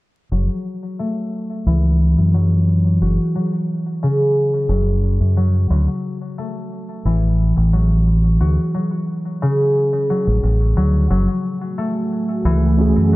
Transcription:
0.31 F#1 F#3
0.99 A3
1.66 C#2 E3
2.18 F#2
2.34 F#3
3.01 F#1 F#4
3.35 F#3
4.03 C#3
4.69 F#1 F#3
5.21 F#2
5.37 F#3
5.70 D2 F#3
6.38 A3
7.05 A1 E3
7.57 A1
7.73 F#3
8.40 D2 F#4
8.74 F#3
9.42 C#3
10.10 F#3
10.27 A1
10.43 A1
10.77 D2 F#3
11.10 F#1 F#3 A3 F#4 G#5
11.78 A3
12.45 C#2 E3
12.78 A3 C#4 F#4 G#4
12.97 F#2

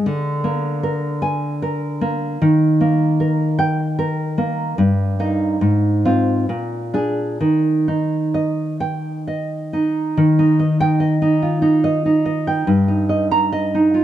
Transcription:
0.06 D3
0.44 A#3
0.83 A#4
1.22 G#5
1.62 A#4
2.01 A#3
2.42 D#3
2.81 A#3
3.20 A#4
3.59 G5
3.99 A#4
4.38 A#3
4.78 G2
5.19 A#3 D#4
5.61 G#2
6.05 C4 F4
6.49 A#2
6.94 D4 G#4
7.41 D#3
7.88 D#4
8.34 D#5
8.80 G5
9.27 D#5
9.73 D#4
10.17 D#3
10.39 D#4
10.59 D#5
10.80 G5
11.00 D#5
11.22 D#4
11.42 F4
11.62 D#4
11.84 D#5
12.06 D#4
12.25 D#5
12.47 G5
12.67 G2
12.88 D#4
13.09 D#5
13.31 A#5
13.52 D#5
13.75 D#4
13.94 F4

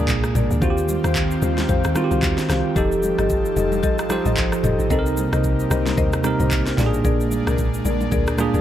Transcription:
Already playing: A#2 G#3 A#3 D4 G#4
0.08 C2, kick, clap, shaker
0.24 cross-stick, shaker
0.35 A#1 G#4 A#4 D5, mid tom, high conga, low conga, shaker
0.51 D2, shaker
0.61 D#2 D#3 C4 F4 F#4 G4 C5 F5, kick, low conga, shaker
0.70 G4
0.78 shaker
0.89 high conga, shaker
1.04 D#2 G4 C5 F5, cross-stick, high conga, shaker
1.15 kick, clap, shaker
1.31 shaker
1.42 D#2 G4 C5 F5, high conga, low conga, shaker
1.58 snare, high conga, shaker
1.69 F2 G4 C5 F5, kick, shaker
1.84 D#2, cross-stick, shaker
1.95 D#3 C4 F4 F#4, cross-stick, high conga, shaker
2.04 G4
2.11 C2 G4 C5 F5, high conga, shaker
2.23 D#2, kick, clap, shaker
2.38 snare, shaker
2.49 C2 G4 C5 F5, cross-stick, snare, high conga, low conga, shaker
2.75 F1 F3 D#4 G4 A4 D#5, kick, low conga, shaker
2.92 shaker
3.03 high conga, shaker
3.18 G1 G4 A4 D#5, cross-stick, high conga, shaker
3.30 kick, shaker
3.45 shaker
3.56 F1 G4 A4 D#5, high conga, low conga, shaker
3.72 high conga, shaker
3.83 A1 G4 A4 D#5, kick, shaker
3.98 cross-stick, shaker
4.09 F3 D#4 G4 C5, cross-stick, high conga, shaker
4.25 A1 G4 A4 D#5, mid tom, high conga, shaker
4.37 G1, kick, clap, shaker
4.52 cross-stick, shaker
4.63 F1 G4 A4 D#5, mid tom, high conga, low conga, shaker
4.79 A1, shaker
4.90 C2 C3 G3 A#3 C4 D#4 A4 A#4 C5 D#5, kick, low conga, shaker
4.99 A#4
5.06 shaker
5.17 high conga, shaker
5.32 C2 A#4 C5 D#5, cross-stick, high conga, shaker
5.44 kick, shaker
5.60 shaker
5.71 C2 A#4 C5 D#5, cross-stick, high conga, low conga, shaker
5.86 snare, high conga, shaker
5.97 D#2 A#4 C5 D#5, kick, shaker
6.13 cross-stick, shaker
6.24 C3 C4 D#4 A#4, cross-stick, high conga, shaker
6.40 C2 A#4 C5 D#5, mid tom, high conga, shaker
6.51 kick, clap, shaker
6.66 snare, shaker
6.77 A#1 A#2 G#3 A#3 D4 G4 G#4 A#4 D5, snare, mid tom, high conga, low conga, shaker
6.86 G#4
6.94 shaker
7.04 A#1 G#4 A#4 D5, kick, low conga, shaker
7.20 shaker
7.31 high conga, shaker
7.47 C2 G#4 A#4 D5, cross-stick, high conga, shaker
7.58 kick, shaker
7.74 shaker
7.85 A#1 G#4 A#4 D5, high conga, low conga, shaker
8.01 high conga, shaker
8.12 D2 G#4 A#4 D5, kick, shaker
8.27 cross-stick, shaker
8.38 A#2 A#3 D4 G#4, cross-stick, high conga, shaker
8.54 D2 G#4 A#4 D5, mid tom, high conga, shaker

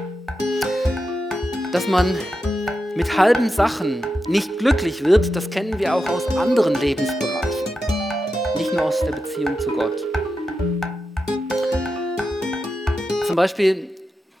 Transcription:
Already playing: F3 G#4 A#4
0.28 calabash thump, calabash click
0.39 C4 G#4
0.62 G#4 C5, calabash click
0.74 calabash click
0.85 C4 F4, calabash thump, calabash click
0.97 calabash click
1.08 F4
1.31 F4 G#4, calabash click
1.43 calabash thump
1.53 C4 G#4, calabash click
1.65 calabash click
1.76 F4 A#4
1.98 F4 G#4, calabash thump, calabash click
2.10 calabash click
2.20 A#4, calabash click
2.33 calabash click
2.43 G#3 G#4 C5, calabash thump
2.67 D5, calabash click
3.02 calabash thump, calabash click
3.12 D#4
3.35 C5, calabash click
3.46 calabash click
3.57 D#4, calabash thump
3.69 calabash click
3.81 G#4, calabash click
3.92 calabash click
4.03 G#4, calabash click
4.15 calabash thump, calabash click
4.26 D#4
4.38 calabash click
4.48 G#4, calabash click
4.71 G#4 C5, calabash thump, calabash click
4.83 calabash click
5.05 calabash click
5.16 F3 G#4, calabash thump
5.39 A#4
5.73 calabash thump, calabash click
5.84 C4 G#4
6.06 G#4 C5, calabash click
6.17 calabash click
6.28 C4 C5, calabash thump, calabash click
6.40 calabash click
6.52 F4
6.75 F4 D5, calabash click
6.86 calabash thump
6.97 C4 D#5, calabash click
7.09 calabash click
7.21 F4 D5
7.42 F4 G#4 C5, calabash thump, calabash click
7.54 calabash click
7.65 D#5, calabash click
7.76 calabash click
7.82 D#5
7.88 G#3 D5 G#5, calabash thump
8.00 G5
8.11 F5, calabash click
8.22 D#5
8.27 D5
8.33 C5 F5
8.45 D#5, calabash thump, calabash click
8.56 D#4 C5 D5
8.68 C5
8.78 D5, calabash click
8.90 D#5, calabash click
9.01 D#4 D5, calabash thump, calabash click
9.12 C5, calabash click
9.24 A#4
9.35 G#4
9.47 A#4, calabash click
9.58 G#4, calabash thump
9.69 D#4 G4, calabash click
9.80 G#4, calabash click
9.92 A#4
10.03 G#4
10.14 G4 G#4, calabash thump, calabash click
10.25 F4, calabash click
10.37 D#4, calabash click
10.48 D4, calabash click
10.59 F3 G#4, calabash thump
10.83 calabash click
11.17 calabash thump, calabash click
11.28 C4 G#4
11.50 G#4 C5, calabash click
11.63 calabash click
11.72 C4 F4, calabash thump, calabash click
11.86 calabash click
11.96 F4
12.17 F4 G#4, calabash click
12.31 calabash thump
12.42 C4 A#4, calabash click
12.53 calabash click
12.64 F4 G#4
12.87 F4, calabash thump, calabash click
12.98 A#4, calabash click
13.10 G#4, calabash click
13.22 calabash click

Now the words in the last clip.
Dass man mit halben Sachen nicht glücklich wird, das kennen wir auch aus anderen Lebensbereichen, nicht nur aus der Beziehung zu Gott. Zum Beispiel